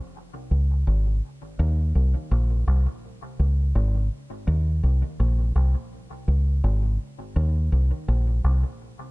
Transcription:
fingered electric bass
0.51 C#2
0.87 G#1
1.59 D#2
1.95 C2
2.31 A#1
2.67 C2
3.39 C#2
3.75 G#1
4.47 D#2
4.83 C2
5.20 A#1
5.56 C2
6.28 C#2
6.64 G#1
7.36 D#2
7.72 C2
8.08 A#1
8.44 C2

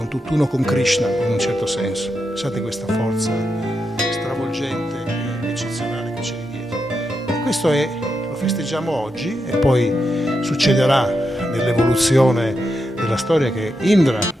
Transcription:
nylon-string guitar
Already playing: D3 A3 D4 F4 G4
0.25 D4 F4
0.63 G2 A#3 E4
1.02 G3 F4
1.20 A4
1.39 E4 G4
1.77 G3 A#4
2.15 E4
2.52 G3
2.89 A2 A3
3.25 E3 F4
3.62 C#4 G4
3.98 E3 C#4 F4
4.35 C#4
4.70 E3 E4
5.06 A#2 A#3 D4
5.25 C4
5.42 A#3 D4
5.60 E4
5.79 D4 F4
6.17 A#3 A#4
6.53 D4
6.72 C5
6.90 A#3 D5
7.10 C5
7.28 A#2 D4 A#4
7.66 A#3
8.02 D4 C5
8.40 G3
8.77 D4
9.14 A#3
9.51 B2 D4 D5
9.90 F3
10.27 F4 E5
10.63 G3 D5
11.01 F4
11.39 F3 E5
11.59 D5
11.78 C3 E4 C5
12.17 G3
12.56 G3 E4 A#4
12.97 C3 G3 A4
13.38 A#3
13.80 A#3 E4 G4
14.00 E4
14.20 F3 A3 F4

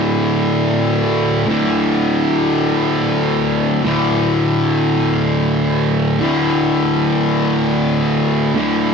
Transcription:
distorted electric guitar
Already playing: D2 A2 D3
1.46 D2 A2 D3
3.83 D2 A2 D3
6.19 D2 A2 D3
8.55 D2 A2 D3

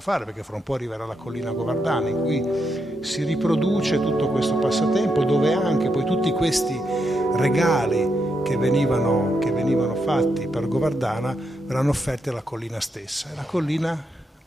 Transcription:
analog synth pad
0.83 E3 B3 G4 D5
2.65 D3 A3 F#4 C#5
4.47 E3
6.29 D3 G3 B4
8.10 D3 G3 E4 B4

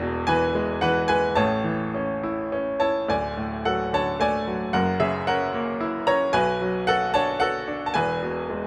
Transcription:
grand piano
Already playing: E1 E2
0.02 B2
0.27 E3 B4 G#5
0.55 G#3
0.81 E3 B4 F#5
1.08 G#3 B4 G#5
1.35 A1 A2 C#5 A5
1.64 E3
1.94 C#4
2.23 E4
2.52 C#4
2.80 E4 C#5 A5
3.08 D1 D2 D5 G#5
3.37 A2
3.65 F#3 A4 F#5
3.93 D3 C#5 A5
4.20 A3 D5 G#5
4.47 F#3
4.73 F#1 F#2 A#4 F#5
5.00 C#3 G#4 E5
5.27 C#4 A#4 F#5
5.54 A#3
5.81 E4
6.07 C#4 C#5 A#5
6.33 B1 B2 B4 G#5
6.61 F#3
6.87 F#4 A4 F#5
7.14 D4 C#5 A5
7.40 F#4 A4 F#5
7.68 D4
7.86 A5
7.94 E1 E2 B4 G#5
8.22 B2
8.50 G#3

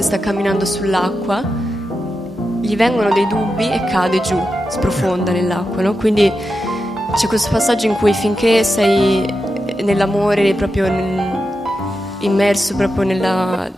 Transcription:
grand piano
0.01 F3 G#3 D#4
0.06 D#4
0.37 G4
0.48 A#1
0.54 G#4
0.96 G#3 A#3 C4 D4
1.44 D#2
1.90 F3 G3 C4 D#4
2.38 A#1 A#2
2.86 F3 G3 C4 D#4
2.97 D#5
3.05 G5
3.11 A#5
3.24 G#5
3.32 A1 G5
3.48 B4
3.58 E5
3.71 G5
3.79 G3 A3 C4
3.83 F#5
3.95 A4
4.05 C5
4.18 E5
4.26 D2
4.31 F#5
4.38 G#5
4.47 F#5
4.52 F5
4.66 D5
4.73 F#3 A#3 C4 D4
4.78 C5
5.19 G2 G3
5.66 G3 A#3 F4
6.15 D2 D3
6.19 F5
6.50 G#5
6.62 G3 A#3 F4
6.67 C6
6.97 A5
7.09 D2
7.14 A#5
7.44 D5
7.56 C4 D4 F4 F5
7.90 G#5
8.03 G2
8.07 G5
8.37 B4
8.49 G3 B3 D#4 F4 D5
8.83 F5
8.96 C2 C3 D#5
9.43 A#3 C4 D4 D#4
9.90 A1
10.37 A3 A#3 C#4 G4
10.84 D2
10.89 F5
11.18 G5
11.31 C4 D4 F4 G#5
11.66 B5
11.79 G2
12.26 G3 B3 D#4 F4
12.73 C2 C3
13.20 A#3 C4 D4 D#4 A#4

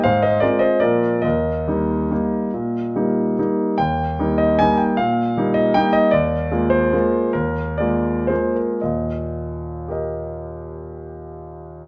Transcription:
grand piano
0.04 G#2 C5 F5
0.23 C5 D#5
0.40 G#3 C4 F4 A#4 D5
0.59 C5 D#5
0.80 A#2 F3 A#3 F4 A#4 D5
1.22 D#2 A#4 D#5
1.68 G3 A#3 D#4
2.11 G3 A#3 D#4
2.54 A#2
2.96 G3 A#3 D#4
3.39 G3 A#3 D#4
3.78 D#2 G5
4.19 G3 A#3 D#4
4.38 D#5
4.59 G3 A#3 D#4 G#5
4.77 G5
4.97 A#2 F5
5.37 G3 A#3 D#4
5.54 D#5
5.74 G3 A#3 D#4 G5
5.93 D#5
6.11 D#2 D5
6.51 G#3 A#3 F4
6.70 C5
6.93 G#3 A#3 F4
7.33 D#2 A#4
7.78 G#3 A#3 F4 D5
8.27 G#3 A#3 F4 C5
8.55 A#4
8.82 D#2 A#2 D#5
9.88 G4 A#4 D#5

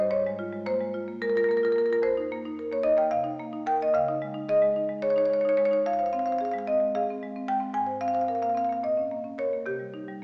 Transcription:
marimba
Already playing: G3
0.00 C5
0.10 G#2 C#5
0.27 G#3
0.39 F4
0.53 G#3
0.66 A#3 C5
0.81 G#3
0.94 F4
1.08 A#3
1.22 G#3 A#4
1.30 A#4
1.35 F4 A#4
1.44 A#4
1.49 A#3 A#4
1.57 A#4
1.63 F4 A#4
1.72 A#3 A#4
1.78 A#4
1.86 A#4
1.90 F4 A#4
2.02 F2 C5
2.17 D#4
2.32 A#3
2.45 D#4
2.59 A#4
2.72 A#3 C#5
2.83 D#4 D#5
2.97 A#3 G5
3.11 C3 F5
3.24 D#4
3.40 A#3
3.53 D#4
3.66 A#4 G5
3.82 A#3 D#5
3.94 C#3 F5
4.08 D#4
4.22 G#3
4.34 D#4
4.49 G#4 D#5
4.62 G#3
4.76 D#4
4.89 G#3
5.02 G#4 C#5
5.10 C#5
5.16 D#4 C#5
5.25 C#5
5.30 G#3 C#5
5.41 D#4 C#5
5.49 C#5
5.57 G#3 C#5
5.65 C#5
5.71 D#4 C#5
5.86 F2 F5
5.93 F5
5.99 C5 F5
6.06 F5
6.13 C4 F5
6.19 F5
6.26 C5 F5
6.32 F5
6.38 G#4 F5
6.45 F5
6.51 G#3 F5
6.59 F5
6.67 C4 D#5
6.80 G#3
6.95 G#4 F5
7.11 C4
7.23 G#3
7.36 C4
7.48 G#3 G5
7.60 C4
7.74 G#2 G#5
7.87 C5
8.01 C4 F5
8.08 F5
8.14 C5 F5
8.21 F5
8.28 A#4 F5
8.35 F5
8.42 A#3 F5
8.49 F5
8.55 C4 F5
8.65 F5
8.69 A#3 F5
8.83 A#2 D#5
8.97 C#4
9.12 A#3
9.24 C#4
9.38 A#4 C#5
9.53 A#3
9.66 C3 G4
9.79 G3
9.94 D#4
10.08 G3

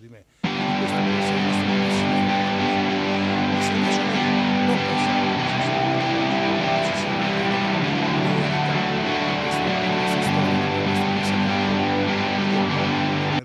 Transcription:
overdriven electric guitar
0.44 G2 D3 G3 B3 D4 G4
1.05 G3 B3 D4 G4
1.37 G3 B3 D4 G4
1.67 G3 B3 D4 G4
2.27 G3 B3 D4 G4
2.59 G3 B3 D4 G4
2.89 G2 D3 G3 B3 D4 G4
3.52 G3 B3 D4 G4
3.83 G3 B3 D4 G4
4.14 G3 B3 D4 G4
4.75 G3 B3 D4 G4
5.07 G3 B3 D4 G4
5.36 C3 E3 G3 E4 G4
5.98 E3 G3 E4 G4
6.30 G3 E4 G4
6.58 E3 G3 E4 G4
7.20 E3 G3 E4 G4
7.50 G3 E4 G4
7.81 D3 F#3 A3 D4 F#4
8.42 F#3 A3 D4 F#4
8.74 A3 D4 F#4
9.04 F#3 A3 D4 F#4
9.66 F#3 A3 D4 F#4
9.96 A3 D4 F#4
10.25 G2 D3 G3 B3 D4 G4
10.86 G3 B3 D4 G4
11.16 G3 B3 D4 G4
11.47 G3 B3 D4 G4
12.07 G3 B3 D4 G4
12.37 G3 B3 D4 G4
12.68 G2 D3 G3 B3 D4 G4
13.31 G3 B3 D4 G4

